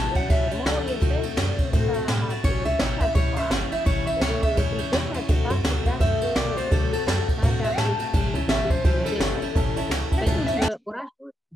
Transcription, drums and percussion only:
0.15 kick, ride
0.30 kick, ride
0.51 ride
0.66 snare, ride
0.87 ride
1.02 kick, ride
1.23 ride
1.37 snare, ride
1.59 kick, ride
1.73 kick, ride
1.94 ride
2.08 snare, ride
2.30 ride
2.44 kick, ride
2.65 ride
2.79 snare, ride
3.00 kick, ride
3.15 kick, ride
3.36 ride
3.51 snare, ride
3.72 ride
3.86 kick, ride
4.07 ride
4.21 snare, ride
4.43 kick, ride
4.57 kick, ride
4.78 ride
4.93 snare, ride
5.14 ride
5.29 kick, ride
5.50 ride
5.65 snare, ride
5.86 kick, ride
6.00 kick, ride
6.21 ride
6.36 snare, ride
6.57 ride
6.72 kick, ride
6.93 ride
7.08 snare, ride
7.28 kick, ride
7.43 kick, ride
7.64 ride
7.78 snare, ride
7.99 ride
8.14 kick, ride
8.35 ride
8.49 snare, ride
8.70 kick, ride
8.85 kick, ride
9.06 ride
9.20 snare, ride
9.42 ride
9.56 kick, ride
9.77 ride
9.91 snare, ride
10.12 kick, ride
10.26 kick, ride
10.48 ride
10.62 snare, ride

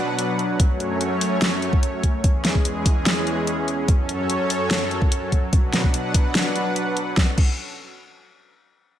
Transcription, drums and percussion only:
0.19 closed hi-hat
0.39 closed hi-hat
0.60 kick, closed hi-hat
0.80 closed hi-hat
1.01 closed hi-hat
1.21 open hi-hat
1.42 snare, closed hi-hat
1.62 closed hi-hat
1.73 kick
1.83 closed hi-hat
2.03 kick, closed hi-hat
2.24 kick, closed hi-hat
2.45 snare, closed hi-hat
2.55 kick
2.65 closed hi-hat
2.86 kick, open hi-hat
3.06 snare, closed hi-hat
3.27 closed hi-hat
3.47 closed hi-hat
3.68 closed hi-hat
3.88 kick, closed hi-hat
4.09 closed hi-hat
4.30 closed hi-hat
4.50 open hi-hat
4.71 snare, closed hi-hat
4.91 closed hi-hat
5.02 kick
5.12 closed hi-hat
5.32 kick, closed hi-hat
5.53 kick, closed hi-hat
5.73 snare, closed hi-hat
5.84 kick
5.94 closed hi-hat
6.14 kick, open hi-hat
6.35 snare, closed hi-hat
6.56 closed hi-hat
6.76 closed hi-hat
6.97 closed hi-hat
7.17 kick, snare
7.38 kick, crash

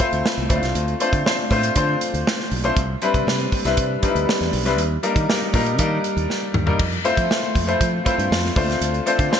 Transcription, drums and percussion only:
0.00 kick
0.13 closed hi-hat
0.26 snare
0.50 kick, closed hi-hat
0.63 snare, closed hi-hat
0.75 closed hi-hat
0.88 closed hi-hat
1.00 closed hi-hat
1.13 kick, closed hi-hat
1.26 snare
1.50 kick, open hi-hat
1.63 closed hi-hat
1.75 kick, closed hi-hat
2.01 closed hi-hat
2.14 closed hi-hat
2.27 snare
2.40 snare
2.51 open hi-hat
2.64 closed hi-hat
2.76 kick, closed hi-hat
3.02 closed hi-hat
3.14 kick, closed hi-hat
3.28 snare
3.39 closed hi-hat
3.52 kick, open hi-hat
3.65 snare, closed hi-hat
3.77 kick, closed hi-hat
4.03 kick, closed hi-hat
4.16 closed hi-hat
4.29 snare
4.41 snare, closed hi-hat
4.53 open hi-hat
4.66 snare, closed hi-hat
4.78 closed hi-hat
5.03 closed hi-hat
5.16 kick, closed hi-hat
5.30 snare
5.54 kick, open hi-hat
5.66 closed hi-hat
5.79 kick, closed hi-hat
6.04 closed hi-hat
6.18 closed hi-hat
6.30 snare
6.54 mid tom
6.67 floor tom
6.79 kick, crash
6.92 closed hi-hat
7.05 closed hi-hat
7.17 kick, closed hi-hat
7.31 snare
7.55 kick, open hi-hat
7.69 closed hi-hat
7.81 kick, closed hi-hat
8.06 kick, closed hi-hat
8.19 closed hi-hat
8.32 snare
8.45 snare
8.56 kick, open hi-hat
8.70 snare, closed hi-hat
8.82 closed hi-hat
8.94 closed hi-hat
9.07 closed hi-hat
9.19 kick, closed hi-hat
9.33 snare

